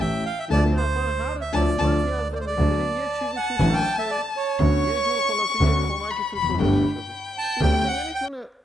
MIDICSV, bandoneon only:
0, 0, Header, 1, 2, 480
1, 0, Start_track
1, 0, Key_signature, 2, "major"
1, 0, Tempo, 512383
1, 481, Time_signature, 4, 2, 24, 8
1, 3364, Tempo, 502934
1, 7842, End_track
2, 0, Start_track
2, 0, Title_t, "Bandoneon"
2, 0, Program_c, 0, 23
2, 11, Note_on_c, 0, 76, 84
2, 229, Note_off_c, 0, 76, 0
2, 242, Note_on_c, 0, 77, 83
2, 365, Note_off_c, 0, 77, 0
2, 370, Note_on_c, 0, 76, 79
2, 422, Note_off_c, 0, 76, 0
2, 491, Note_on_c, 0, 74, 81
2, 595, Note_off_c, 0, 74, 0
2, 719, Note_on_c, 0, 72, 87
2, 1278, Note_off_c, 0, 72, 0
2, 1323, Note_on_c, 0, 76, 78
2, 1431, Note_off_c, 0, 76, 0
2, 1451, Note_on_c, 0, 74, 69
2, 2137, Note_off_c, 0, 74, 0
2, 2183, Note_on_c, 0, 72, 62
2, 2195, Note_off_c, 0, 72, 0
2, 2206, Note_on_c, 0, 74, 51
2, 2232, Note_off_c, 0, 74, 0
2, 2253, Note_on_c, 0, 72, 63
2, 2298, Note_off_c, 0, 72, 0
2, 2312, Note_on_c, 0, 74, 69
2, 3101, Note_off_c, 0, 74, 0
2, 3152, Note_on_c, 0, 78, 93
2, 3500, Note_on_c, 0, 79, 92
2, 3508, Note_off_c, 0, 78, 0
2, 3717, Note_off_c, 0, 79, 0
2, 3739, Note_on_c, 0, 76, 84
2, 3853, Note_on_c, 0, 74, 79
2, 3856, Note_off_c, 0, 76, 0
2, 3959, Note_off_c, 0, 74, 0
2, 4103, Note_on_c, 0, 73, 79
2, 5016, Note_off_c, 0, 73, 0
2, 6981, Note_on_c, 0, 81, 90
2, 7195, Note_off_c, 0, 81, 0
2, 7216, Note_on_c, 0, 79, 92
2, 7456, Note_off_c, 0, 79, 0
2, 7457, Note_on_c, 0, 78, 80
2, 7675, Note_off_c, 0, 78, 0
2, 7712, Note_on_c, 0, 79, 90
2, 7815, Note_off_c, 0, 79, 0
2, 7842, End_track
0, 0, End_of_file